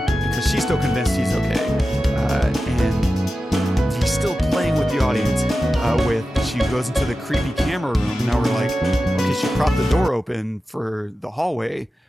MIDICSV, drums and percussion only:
0, 0, Header, 1, 2, 480
1, 0, Start_track
1, 0, Tempo, 491803
1, 84, Time_signature, 4, 2, 24, 8
1, 9843, End_track
2, 0, Start_track
2, 0, Title_t, "Drums"
2, 78, Note_on_c, 9, 42, 80
2, 80, Note_on_c, 9, 36, 102
2, 175, Note_off_c, 9, 42, 0
2, 177, Note_off_c, 9, 36, 0
2, 204, Note_on_c, 9, 42, 33
2, 302, Note_off_c, 9, 42, 0
2, 321, Note_on_c, 9, 42, 63
2, 418, Note_off_c, 9, 42, 0
2, 446, Note_on_c, 9, 36, 74
2, 544, Note_off_c, 9, 36, 0
2, 554, Note_on_c, 9, 42, 72
2, 565, Note_on_c, 9, 38, 97
2, 652, Note_off_c, 9, 42, 0
2, 663, Note_off_c, 9, 38, 0
2, 799, Note_on_c, 9, 42, 52
2, 810, Note_on_c, 9, 38, 30
2, 897, Note_off_c, 9, 42, 0
2, 907, Note_off_c, 9, 38, 0
2, 921, Note_on_c, 9, 42, 34
2, 1019, Note_off_c, 9, 42, 0
2, 1029, Note_on_c, 9, 42, 74
2, 1035, Note_on_c, 9, 36, 73
2, 1126, Note_off_c, 9, 42, 0
2, 1133, Note_off_c, 9, 36, 0
2, 1160, Note_on_c, 9, 42, 33
2, 1258, Note_off_c, 9, 42, 0
2, 1271, Note_on_c, 9, 42, 57
2, 1369, Note_off_c, 9, 42, 0
2, 1394, Note_on_c, 9, 42, 32
2, 1492, Note_off_c, 9, 42, 0
2, 1509, Note_on_c, 9, 42, 66
2, 1519, Note_on_c, 9, 38, 96
2, 1606, Note_off_c, 9, 42, 0
2, 1617, Note_off_c, 9, 38, 0
2, 1638, Note_on_c, 9, 42, 39
2, 1736, Note_off_c, 9, 42, 0
2, 1752, Note_on_c, 9, 46, 76
2, 1755, Note_on_c, 9, 36, 84
2, 1763, Note_on_c, 9, 38, 30
2, 1850, Note_off_c, 9, 46, 0
2, 1852, Note_off_c, 9, 36, 0
2, 1860, Note_off_c, 9, 38, 0
2, 1884, Note_on_c, 9, 42, 35
2, 1982, Note_off_c, 9, 42, 0
2, 1992, Note_on_c, 9, 42, 77
2, 1996, Note_on_c, 9, 36, 92
2, 2090, Note_off_c, 9, 42, 0
2, 2094, Note_off_c, 9, 36, 0
2, 2123, Note_on_c, 9, 42, 34
2, 2221, Note_off_c, 9, 42, 0
2, 2235, Note_on_c, 9, 42, 57
2, 2333, Note_off_c, 9, 42, 0
2, 2365, Note_on_c, 9, 36, 76
2, 2367, Note_on_c, 9, 42, 38
2, 2463, Note_off_c, 9, 36, 0
2, 2464, Note_off_c, 9, 42, 0
2, 2481, Note_on_c, 9, 42, 85
2, 2491, Note_on_c, 9, 38, 95
2, 2578, Note_off_c, 9, 42, 0
2, 2589, Note_off_c, 9, 38, 0
2, 2717, Note_on_c, 9, 42, 55
2, 2718, Note_on_c, 9, 36, 68
2, 2815, Note_off_c, 9, 42, 0
2, 2816, Note_off_c, 9, 36, 0
2, 2844, Note_on_c, 9, 42, 35
2, 2941, Note_off_c, 9, 42, 0
2, 2958, Note_on_c, 9, 36, 69
2, 2958, Note_on_c, 9, 42, 84
2, 3055, Note_off_c, 9, 36, 0
2, 3055, Note_off_c, 9, 42, 0
2, 3085, Note_on_c, 9, 42, 39
2, 3182, Note_off_c, 9, 42, 0
2, 3193, Note_on_c, 9, 42, 60
2, 3290, Note_off_c, 9, 42, 0
2, 3436, Note_on_c, 9, 42, 79
2, 3447, Note_on_c, 9, 38, 91
2, 3534, Note_off_c, 9, 42, 0
2, 3544, Note_off_c, 9, 38, 0
2, 3568, Note_on_c, 9, 42, 43
2, 3666, Note_off_c, 9, 42, 0
2, 3679, Note_on_c, 9, 36, 77
2, 3679, Note_on_c, 9, 42, 66
2, 3777, Note_off_c, 9, 36, 0
2, 3777, Note_off_c, 9, 42, 0
2, 3916, Note_on_c, 9, 42, 77
2, 3920, Note_on_c, 9, 36, 106
2, 4014, Note_off_c, 9, 42, 0
2, 4018, Note_off_c, 9, 36, 0
2, 4046, Note_on_c, 9, 42, 38
2, 4143, Note_off_c, 9, 42, 0
2, 4161, Note_on_c, 9, 42, 63
2, 4259, Note_off_c, 9, 42, 0
2, 4291, Note_on_c, 9, 36, 67
2, 4388, Note_off_c, 9, 36, 0
2, 4407, Note_on_c, 9, 42, 76
2, 4418, Note_on_c, 9, 38, 106
2, 4504, Note_off_c, 9, 42, 0
2, 4515, Note_off_c, 9, 38, 0
2, 4645, Note_on_c, 9, 42, 48
2, 4742, Note_off_c, 9, 42, 0
2, 4778, Note_on_c, 9, 42, 37
2, 4876, Note_off_c, 9, 42, 0
2, 4884, Note_on_c, 9, 36, 80
2, 4885, Note_on_c, 9, 42, 76
2, 4981, Note_off_c, 9, 36, 0
2, 4982, Note_off_c, 9, 42, 0
2, 5018, Note_on_c, 9, 42, 31
2, 5029, Note_on_c, 9, 38, 30
2, 5116, Note_off_c, 9, 42, 0
2, 5126, Note_off_c, 9, 38, 0
2, 5128, Note_on_c, 9, 42, 58
2, 5226, Note_off_c, 9, 42, 0
2, 5255, Note_on_c, 9, 42, 35
2, 5352, Note_off_c, 9, 42, 0
2, 5360, Note_on_c, 9, 42, 63
2, 5371, Note_on_c, 9, 38, 92
2, 5458, Note_off_c, 9, 42, 0
2, 5469, Note_off_c, 9, 38, 0
2, 5487, Note_on_c, 9, 42, 41
2, 5584, Note_off_c, 9, 42, 0
2, 5598, Note_on_c, 9, 46, 75
2, 5601, Note_on_c, 9, 36, 81
2, 5696, Note_off_c, 9, 46, 0
2, 5698, Note_off_c, 9, 36, 0
2, 5729, Note_on_c, 9, 42, 35
2, 5827, Note_off_c, 9, 42, 0
2, 5841, Note_on_c, 9, 36, 80
2, 5850, Note_on_c, 9, 38, 93
2, 5938, Note_off_c, 9, 36, 0
2, 5948, Note_off_c, 9, 38, 0
2, 6210, Note_on_c, 9, 36, 97
2, 6220, Note_on_c, 9, 38, 100
2, 6308, Note_off_c, 9, 36, 0
2, 6318, Note_off_c, 9, 38, 0
2, 6450, Note_on_c, 9, 36, 82
2, 6463, Note_on_c, 9, 38, 90
2, 6547, Note_off_c, 9, 36, 0
2, 6561, Note_off_c, 9, 38, 0
2, 6801, Note_on_c, 9, 36, 85
2, 6813, Note_on_c, 9, 38, 79
2, 6899, Note_off_c, 9, 36, 0
2, 6911, Note_off_c, 9, 38, 0
2, 7168, Note_on_c, 9, 36, 74
2, 7177, Note_on_c, 9, 38, 71
2, 7265, Note_off_c, 9, 36, 0
2, 7275, Note_off_c, 9, 38, 0
2, 7407, Note_on_c, 9, 36, 89
2, 7416, Note_on_c, 9, 38, 96
2, 7505, Note_off_c, 9, 36, 0
2, 7513, Note_off_c, 9, 38, 0
2, 7757, Note_on_c, 9, 49, 83
2, 7758, Note_on_c, 9, 36, 100
2, 7855, Note_off_c, 9, 49, 0
2, 7856, Note_off_c, 9, 36, 0
2, 7886, Note_on_c, 9, 42, 37
2, 7984, Note_off_c, 9, 42, 0
2, 7996, Note_on_c, 9, 42, 57
2, 8093, Note_off_c, 9, 42, 0
2, 8123, Note_on_c, 9, 42, 41
2, 8125, Note_on_c, 9, 36, 71
2, 8220, Note_off_c, 9, 42, 0
2, 8223, Note_off_c, 9, 36, 0
2, 8240, Note_on_c, 9, 42, 74
2, 8251, Note_on_c, 9, 38, 108
2, 8337, Note_off_c, 9, 42, 0
2, 8348, Note_off_c, 9, 38, 0
2, 8371, Note_on_c, 9, 42, 38
2, 8469, Note_off_c, 9, 42, 0
2, 8481, Note_on_c, 9, 42, 58
2, 8578, Note_off_c, 9, 42, 0
2, 8624, Note_on_c, 9, 38, 34
2, 8720, Note_on_c, 9, 36, 80
2, 8722, Note_off_c, 9, 38, 0
2, 8722, Note_on_c, 9, 42, 73
2, 8817, Note_off_c, 9, 36, 0
2, 8820, Note_off_c, 9, 42, 0
2, 8851, Note_on_c, 9, 42, 29
2, 8949, Note_off_c, 9, 42, 0
2, 8965, Note_on_c, 9, 42, 61
2, 9063, Note_off_c, 9, 42, 0
2, 9091, Note_on_c, 9, 42, 31
2, 9188, Note_off_c, 9, 42, 0
2, 9196, Note_on_c, 9, 42, 71
2, 9207, Note_on_c, 9, 38, 85
2, 9293, Note_off_c, 9, 42, 0
2, 9304, Note_off_c, 9, 38, 0
2, 9326, Note_on_c, 9, 42, 39
2, 9423, Note_off_c, 9, 42, 0
2, 9435, Note_on_c, 9, 46, 71
2, 9438, Note_on_c, 9, 36, 79
2, 9532, Note_off_c, 9, 46, 0
2, 9536, Note_off_c, 9, 36, 0
2, 9574, Note_on_c, 9, 38, 30
2, 9671, Note_on_c, 9, 42, 75
2, 9672, Note_off_c, 9, 38, 0
2, 9677, Note_on_c, 9, 36, 107
2, 9769, Note_off_c, 9, 42, 0
2, 9775, Note_off_c, 9, 36, 0
2, 9807, Note_on_c, 9, 42, 35
2, 9843, Note_off_c, 9, 42, 0
2, 9843, End_track
0, 0, End_of_file